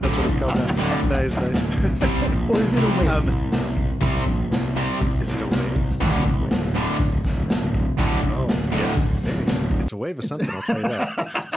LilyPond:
<<
  \new Staff \with { instrumentName = "Distorted electric guitar" } { \clef bass \time 4/4 \key c \mixolydian \tempo 4 = 121 <d, a, d>8 r4 <d, a, d>8 r2 | <c g c'>8 r4 <c g c'>8 r2 | <c g c'>8 r4 <c g c'>8 r2 | <d, a, d>8 r4 <d, a, d>8 r2 |
<d, a, d>8 r4 <d, a, d>8 r2 | }
  \new Staff \with { instrumentName = "Distorted electric guitar" } { \clef bass \time 4/4 \key c \mixolydian <d, a, d>8 r4 <d, a, d>8 r2 | <c g c'>8 r4 <c g c'>8 r2 | <c g c'>8 r4 <c g c'>8 r2 | <d, a, d>8 r4 <d, a, d>8 r2 |
<d, a, d>8 r4 <d, a, d>8 r2 | }
  \new Staff \with { instrumentName = "Picked electric bass" } { \clef bass \time 4/4 \key c \mixolydian d,,8 c,8 d,,4 d,,8 d,,8 d,,4 | c,8 bes,,8 c,4 c,8 c,8 c,4 | c,8 bes,,8 c,4 c,8 c,8 c,4 | d,,8 c,8 d,,4 d,,8 d,,8 d,,4 |
d,,8 c,8 d,,4 d,,8 d,,8 d,,4 | }
  \new DrumStaff \with { instrumentName = "Drums" } \drummode { \time 4/4 <hho bd>8 bd8 <hho sn>4 <hho bd>8 sn8 <hho sn>8 bd8 | <hho bd>8 bd8 <hho sn>4 <hho bd>8 bd8 <hho sn>8 bd8 | <hho bd>8 bd8 <hho sn>4 <hho bd>8 sn8 <hho sn>8 bd8 | <hho bd>8 bd8 <hho sn>4 <hho bd>8 <bd sn>8 <hho sn>8 bd8 |
<hho bd>8 bd8 <hho sn>4 <hho bd>8 sn8 <hho sn>8 bd8 | }
>>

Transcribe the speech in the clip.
That's what it's called now. Nice, nice. or is it a wave? Um, is it a wave? A sonic wave. Is that what it is? Oh, yeah, maybe. Yeah. It's a wave of something, I'll tell you that.